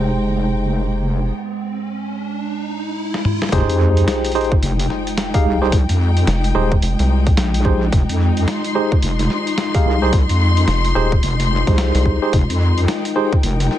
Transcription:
Already playing: F1 G#3 D#4 G4 G#4 C5 G5 C6, riser
3.14 snare
3.25 mid tom
3.42 snare
3.49 F1 G#3 D#4 F4, kick, snare, sub drop
3.53 D#4 G4 G#4 C5, snare, closed hi-hat
3.58 snare
3.62 snare
3.69 F2, closed hi-hat
3.80 G#3
3.97 closed hi-hat
4.06 G5, snare, closed hi-hat
4.25 closed hi-hat
4.26 closed hi-hat
4.32 D#4 G4 G#4 C5, closed hi-hat
4.35 closed hi-hat
4.41 closed hi-hat
4.44 closed hi-hat
4.52 kick
4.62 F1, closed hi-hat
4.79 closed hi-hat
4.90 snare
5.07 closed hi-hat
5.18 snare, closed hi-hat
5.34 D#4 G4 G#4 F5, kick, closed hi-hat
5.45 C2
5.62 D#4 G4 G#4 C5
5.72 kick, closed hi-hat
5.89 F2, closed hi-hat
6.17 closed hi-hat
6.27 F1, snare, closed hi-hat
6.44 closed hi-hat
6.55 D#1 D#4 G4 G#4 C5
6.72 kick
6.82 F1, closed hi-hat
6.99 C2, closed hi-hat
7.27 kick, closed hi-hat
7.37 A#1, snare, closed hi-hat
7.54 closed hi-hat
7.65 D#4 G4 G#4 C5, kick
7.92 F1, kick, closed hi-hat
8.09 F2, closed hi-hat
8.37 closed hi-hat
8.47 C6, snare, closed hi-hat
8.64 closed hi-hat
8.75 D#4 G4 G#4 C5
8.92 kick
9.02 F1, closed hi-hat
9.19 closed hi-hat
9.30 snare
9.47 closed hi-hat
9.58 snare, closed hi-hat
9.74 D#4 G4 G#4 F5, kick, closed hi-hat
9.85 C2
10.02 D#4 G4 G#4 C5
10.13 kick, closed hi-hat
10.29 F2, closed hi-hat
10.57 closed hi-hat
10.68 F1, snare, closed hi-hat
10.85 closed hi-hat
10.95 D#1 D#4 G4 G#4 C5
11.12 kick
11.23 F1, closed hi-hat
11.40 closed hi-hat
11.67 C2 D#4 G4 G#4 C5, kick, closed hi-hat
11.78 snare, closed hi-hat
11.95 C2, closed hi-hat
12.06 kick
12.22 D#4 G4 G#4 C5
12.33 F1 A#4, kick, closed hi-hat
12.50 F2, closed hi-hat
12.78 closed hi-hat
12.87 G5, snare, closed hi-hat
13.05 closed hi-hat
13.16 D#4 G4 G#4 C5
13.33 kick
13.43 F1, closed hi-hat
13.60 closed hi-hat
13.71 snare

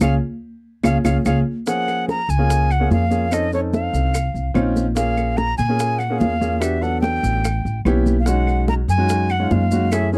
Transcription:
0.01 C#2 C#4 F4 G#4 F5, low bongo, high conga, claves, maracas
0.83 C#2 C#4 F4 G#4 F5, low bongo, high conga, claves, maracas
1.04 C#2 C#4 F4 G#4 F5, low bongo, high conga, claves, maracas
1.25 C#2 C#4 F4 G#4 F5, low bongo, high conga, claves, maracas
1.66 F3 A#3 C#4 G#4 F#5, high bongo, high conga, maracas
1.88 high bongo, high conga, claves, maracas
2.08 A#5, high bongo, high conga, maracas
2.29 C#2 G#5, high bongo, maracas
2.38 A#3 C#4 F4 G#4
2.50 high bongo, high conga, maracas
2.70 F#5, high conga, claves, maracas
2.80 A#3 C#4 F4 G#4
2.90 F2 F5, high bongo, low bongo, high conga, maracas
3.10 A#3 C#4 F4 G#4, high bongo, maracas
3.31 C4 C#4 D#4 A4 D#5, high bongo, high conga, claves, maracas
3.52 C4 C#4 D#4 A4 C#5, high bongo, high conga, maracas
3.73 F5, high bongo, high conga, maracas
3.93 C2, high bongo, high conga, maracas
4.14 high bongo, high conga, claves, maracas
4.34 C2, high conga, maracas
4.54 A#1 C4 C#4 D#4 F4, high bongo, low bongo, high conga, claves, maracas
4.76 high bongo, high conga, maracas
4.95 A#3 C#4 F4 G#4 F5, high bongo, high conga, maracas
5.17 high bongo, high conga, claves, maracas
5.37 A#5, high bongo, high conga, maracas
5.58 A#2 G#5, high bongo, maracas
5.68 A#3 C#4 F4 G#4
5.79 high bongo, high conga, maracas
5.99 F#5, high conga, claves, maracas
6.10 A#3 C#4 F4 G#4
6.19 E2 F5, high bongo, low bongo, high conga, maracas
6.40 A#3 C#4 F4 G#4, high bongo, high conga, maracas
6.60 B3 D4 F#4 G4 E5, high bongo, high conga, claves, maracas
6.81 F#3 B3 D4 A4 F#5, high bongo, high conga, maracas
7.01 G5, high bongo, high conga, maracas
7.23 A1, high bongo, high conga, maracas
7.44 high bongo, high conga, claves, maracas
7.65 A1, high conga, maracas
7.85 B1 B3 C#4 E4 G4, high bongo, low bongo, high conga, claves, maracas
8.06 high bongo, high conga, maracas
8.20 F5
8.26 G#3 C#4 D#4 F#4 F#5, high bongo, high conga, maracas
8.47 high bongo, high conga, claves, maracas
8.68 A#5, high bongo, high conga, maracas
8.88 F#2 G#5, high bongo, maracas
8.98 G#3 C#4 D#4 F#4
9.09 high bongo, high conga, maracas
9.29 F#5, high conga, claves, maracas
9.40 G#3 C#4 D#4 F4
9.50 F#2 F5, high bongo, low bongo, high conga, maracas
9.71 G#3 C#4 D#4 F#4, high bongo, high conga, maracas
9.92 A3 C#4 E4 G#4 E5, high bongo, high conga, claves, maracas
10.12 A3 C#4 E4 G#4 C#5, high bongo, high conga, maracas

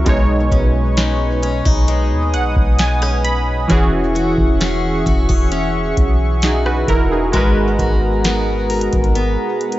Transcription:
Already playing: F#3 C#6
0.05 B1 B2 G#3 D#4 B4 D#5 G#5, kick, closed hi-hat
0.09 C#5
0.51 B1 C#4, kick, closed hi-hat
0.97 G#3 C#4 D#4, snare, closed hi-hat
1.42 C#4, closed hi-hat
1.65 B1 D#4, kick
1.88 G#3 D#6, closed hi-hat
2.11 D#2
2.34 B1 F#5, closed hi-hat
2.56 B1, kick
2.79 B3 G#5, snare, closed hi-hat
3.02 C#4, cross-stick
3.24 B5, closed hi-hat
3.68 E1 E3 C#4 F#4 G#4 E5 F#5 C#6, kick, closed hi-hat
3.72 G#4
4.15 F#4, closed hi-hat
4.38 E1, kick
4.60 C#4 F#4 G#4, snare, closed hi-hat
5.06 E1 F#4, kick, closed hi-hat
5.29 G#4, kick
5.52 C#4, closed hi-hat
5.97 B1, kick, closed hi-hat
6.42 D#4 F#4 G#4, snare, closed hi-hat
6.66 F#4 B4, cross-stick
6.88 E1 E4 A#4, kick, closed hi-hat
7.11 D#4 G#4
7.32 G#1 G#3 B3 F#4 G#4 A#4 F#5 A#5, kick, closed hi-hat
7.36 B4
7.79 G#1 F#4, kick, closed hi-hat
8.24 B3 F#4 A#4, snare, closed hi-hat
8.70 A#4, closed hi-hat, open hi-hat
8.81 closed hi-hat
8.93 G#1, kick, closed hi-hat
9.04 closed hi-hat
9.15 B3, closed hi-hat
9.61 closed hi-hat
9.72 closed hi-hat

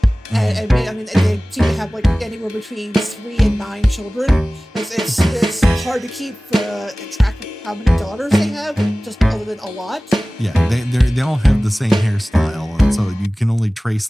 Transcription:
0.04 kick
0.25 ride
0.48 ride
0.70 B2, kick, ride
1.15 F#2, snare, ride
1.60 D#2, snare, ride
2.05 E2, kick, ride
2.50 ride
2.94 snare, ride
3.39 C#2, kick, ride
3.62 ride
3.84 kick, ride
4.28 D#2, kick, ride
4.75 snare
4.98 snare
5.18 D#2, snare
5.42 snare
5.63 E2, kick, crash
6.08 ride
6.53 snare, ride
6.97 ride
7.20 kick
7.42 ride
7.65 ride
7.87 E2, kick, ride
8.31 G#2, snare, ride
8.76 G#2, snare, ride
9.21 A2, kick, ride
9.66 ride
10.11 snare, ride
10.55 E2, ride
11.00 kick, ride
11.23 ride
11.45 G#2, kick, ride
11.90 snare, ride
12.34 D#2, ride
12.80 C#2, kick, ride

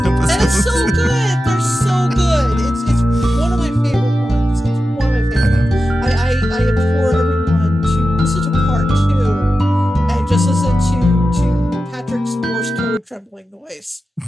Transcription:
Already playing: G2 B3 D4 G6
0.03 B1 G4
0.23 F6
0.39 C2 C3 A6
0.74 E4 G6
0.93 E2
1.10 C3 G4
1.45 A#2 E4 E6
1.81 C3 A#3
2.16 C2 E4 E6
2.52 A#3
2.87 A#1 A#2
3.23 A#1 A#2 D6
3.58 D4
3.76 A#2
3.94 A#2 G4
4.29 A#1 D4
4.64 A#2 A#3
5.00 A#1 D4 A6
5.35 C2 A#3 G6
5.70 E1 G4
5.90 F6
6.06 F1 A6
6.42 A3 F6
6.59 A1
6.77 F2 C4
7.11 E2 A3 E6
7.47 F2 E3
7.83 F1 A3 E6
8.19 E3 F6
8.53 F#1 C4 E6
8.89 G1 G2 D6
9.25 B3
9.42 G1
9.60 G2 D4 B5
9.95 D2 B3
10.30 G2 F3 B5
10.66 G1 B3
11.01 B1 F3
11.36 B1 D4
11.72 C3
12.08 A#3
12.43 E4 G6
12.78 A#3 F6

